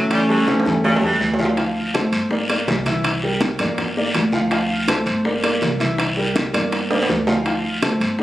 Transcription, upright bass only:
Already playing: A1
0.65 E2
1.02 E2
1.20 D2
2.12 G1
2.67 C2
3.60 G1
4.14 D2
5.06 G1
5.62 C2
6.54 G1
7.09 D2
8.00 G1

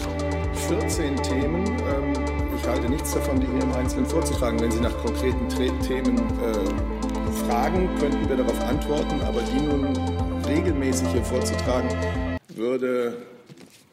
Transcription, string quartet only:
Already playing: E3 D4 G4 E5
1.90 D3
2.26 C5
5.80 A3
6.11 E4
7.08 G5
9.71 F3
10.09 F4
10.50 E5
10.65 A4

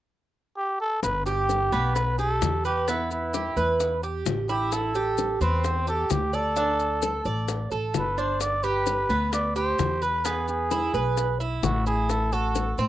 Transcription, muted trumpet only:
0.57 G4
0.80 A4
1.03 B4
1.26 G4
1.95 B4
2.18 A4
2.66 G4
2.89 E4
3.12 E4
4.49 G4
4.73 A4
5.42 B4
5.65 C5
5.88 A4
6.11 G4
6.35 A4
7.95 B4
8.18 C5
8.41 D5
8.64 B4
9.33 D5
9.56 C5
10.02 B4
10.25 G#4
10.48 G#4
11.63 F#4
11.86 G#4
12.10 A4
12.33 F#4

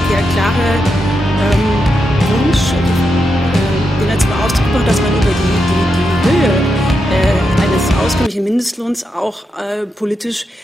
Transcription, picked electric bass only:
Already playing: F1
0.85 G1
1.52 C1
1.86 C#1
2.53 F1
3.54 G1
4.21 C1
4.54 C#1
5.23 F1
6.24 C#1
6.90 C1
7.23 C#1
7.91 F1

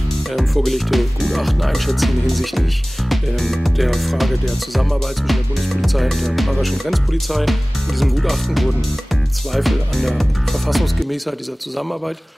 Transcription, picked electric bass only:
Already playing: D2
0.38 D2
0.80 A1
1.20 D2
1.62 B1
2.02 E2
2.57 E2
2.99 B1
3.38 E2
3.80 E2
4.20 B1
4.75 F#2
5.16 C#2
5.56 F#2
5.98 E2
6.38 F#2
6.93 C#2
7.35 G#1
7.75 C#2
8.17 B1
8.56 D2
9.11 D2
9.53 A1
9.93 D2
10.35 B1
10.75 E2

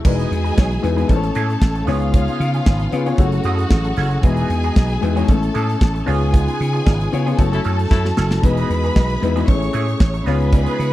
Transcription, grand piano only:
0.05 G#3 B3 D#4 E4 B4
0.82 G#3 B3 D#4 E4 B4
0.96 G#3 B3 D#4 E4 B4
1.09 A3 C#4 E4 A4 C5
1.16 C#5
1.86 B3 C#4 F4 G#4 C#5
2.91 B3 C#4 F4 G#4 B4
3.06 B3 C#4 F4 G#4 C#5
3.18 A3 C#4 E4 F#4 C#5
4.23 G#3 B3 D#4 E4 B4
5.01 G#3 B3 D#4 E4 B4
5.15 G#3 B3 D#4 E4 C#5
5.28 A3 C#4 E4 A4 C#5
6.06 B3 C#4 F4 G#4 C#5
7.12 B3 C#4 F4 G#4 C#5
7.25 B3 C#4 F4 G#4 C#5
7.37 A3 C#4 E4 F#4 C#5
8.42 G#3 B3 D#4 E4 B4
9.22 G#3 B3 D#4 E4 B4
9.36 G#3 B3 D#4 E4 B4
9.48 A3 C#4 E4 G#4 B4
9.55 C#5
10.27 B3 C#4 F4 G#4 C#5

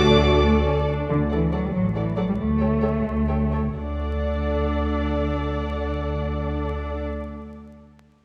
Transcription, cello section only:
Already playing: D4
1.10 D3
1.31 E3
1.52 F#3
1.63 G3
1.73 F#3
1.95 E3
2.16 F#3
2.28 G3
2.38 A3
3.77 D4

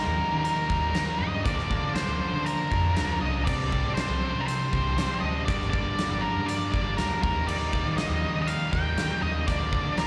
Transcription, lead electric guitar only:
Already playing: A#4
0.44 A#4
1.19 D#5
1.44 D5
1.95 C5
2.46 A#4
3.21 D#5
3.45 D5
3.94 C5
4.41 A#4
4.46 C5
5.20 D#5
5.45 D5
5.70 D5
6.22 A#4
6.46 D5
6.72 D5
6.97 A#4
7.23 A#4
7.47 D5
7.97 D#5
8.42 D#5
8.47 F5
8.73 G5
9.22 D#5
9.47 D5
9.98 A#4

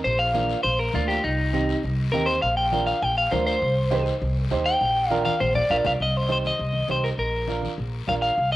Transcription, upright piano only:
0.34 A#3 D4 F4
0.93 A#3 D4 F4
1.53 C4 D#4 G4
2.13 C4 D#4 G4
2.72 D4 F4 A#4
3.31 D4 F4 A#4
3.91 D#4 G4 C5
4.51 D#4 G4 C5
5.10 D4 F4 A#4
5.70 D4 F4 A#4
6.28 D#4 G4 C5
6.89 D#4 G4 C5
7.48 D4 F4 A#4
8.07 D4 F4 A#4

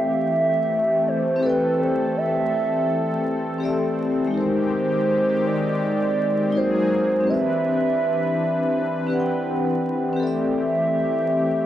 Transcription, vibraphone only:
Already playing: C4 G4 A4 D5 G5
1.36 C4 G4
1.43 A4 D5
1.50 G5
3.58 C4 G4 A4
3.63 D5 E5
4.27 G#3 D#4
4.34 G4 A#4
4.41 C5
6.50 G#3 D#4 F#4
6.55 A#4 C5
7.20 C4 G4
7.27 B4 D5
7.34 E5
9.07 C4 G4 B4
9.12 D5 F#5
9.20 G5
10.13 C4 G4
10.20 A4 D5
10.27 E5

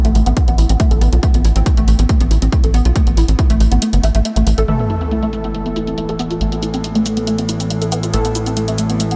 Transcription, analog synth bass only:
0.05 A1
0.15 A1
0.26 A1
0.48 A1
0.58 A1
0.69 A1
0.91 A1
1.01 A1
1.13 B1
1.34 A1
1.45 A1
1.56 A1
1.77 A1
1.88 A1
1.99 A1
2.21 A1
2.31 A1
2.42 A1
2.64 A1
2.74 A1
2.85 B1
3.07 A1
3.17 A1
3.28 A1
3.50 A1
3.60 A1
3.72 A1
3.93 G1
4.04 A1
4.15 A1
4.36 A1
4.47 A1
4.58 A1
4.68 A1
6.41 A1
8.14 A1

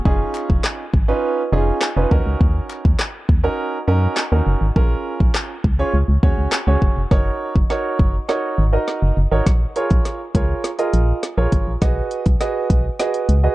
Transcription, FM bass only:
0.05 F1
0.50 F1
0.94 G#1
1.52 F1
1.97 F1
2.11 D#2
2.26 C#2
2.41 D#2
2.85 D#2
3.29 D#2
3.88 F#2
4.32 D#2
4.47 F#1
4.61 G#1
4.76 A#1
5.20 A#1
5.64 C#2
5.94 C#2
6.08 C#2
6.23 D#2
6.38 C#2
6.67 C#2
6.82 F#1
6.97 F1
7.11 F#1
7.56 F#1
7.99 F#1
8.58 G#1
9.02 F#1
9.17 F#1
9.32 G#1
9.47 A#1
9.91 A#1
10.35 C#2
10.94 A#1
11.38 A#1
11.52 G#1
11.67 A#1
11.82 B1
12.26 B1
12.70 B1
13.29 C#2

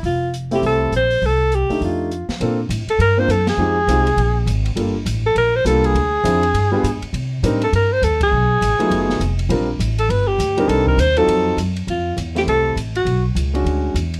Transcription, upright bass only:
0.03 F1
0.62 C2
0.92 A#1
1.22 C2
1.70 muted upright bass stroke
1.81 F2
2.28 muted upright bass stroke
2.40 A#2
2.69 A2
2.87 muted upright bass stroke
2.99 G2
3.28 F#2
3.57 F2
3.87 C2
4.17 A#1
4.46 G#1
4.76 G1
5.06 A1
5.35 A#1
5.65 C2
5.94 D2
6.24 F2
6.54 G2
6.83 G#2
7.02 muted upright bass stroke
7.13 C3
7.43 A2
7.72 G2
8.02 D#2
8.32 B1
8.61 A1
8.79 muted upright bass stroke
8.90 F#1
9.20 F1
9.49 A#1
9.79 A1
10.09 G1
10.39 D2
10.68 C2
10.98 D#2
11.27 F2
11.57 F#2
11.87 F2
12.17 E2
12.46 C2
12.76 A1
13.05 B1
13.35 C#2
13.65 D2
13.94 E2

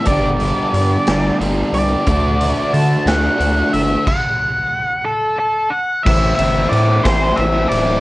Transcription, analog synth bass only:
0.07 G1
0.74 G2
1.07 G1
1.40 G1
1.73 C2
2.08 D2
2.74 D3
3.06 D2
3.40 D2
3.74 G1
6.06 A1
6.39 G1
6.72 A2
7.05 A1
7.38 A1
7.71 D1

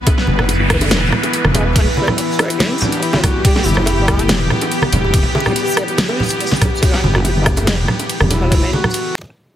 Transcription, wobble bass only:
0.28 F#1
0.91 E1
1.45 E1
1.76 E1
3.66 F#1
4.29 E1
4.92 E1
5.14 E1
7.04 F#1
7.67 E1
8.21 E1
8.52 E1

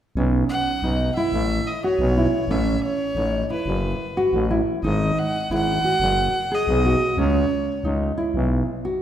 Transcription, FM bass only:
0.15 B1
0.82 B1
1.32 A1
1.99 B1
2.48 A1
3.15 A1
3.66 F#1
4.33 A1
4.83 G#1
5.50 G#1
6.00 F#1
6.67 B1
7.17 C#2
7.84 C#2
8.34 B1

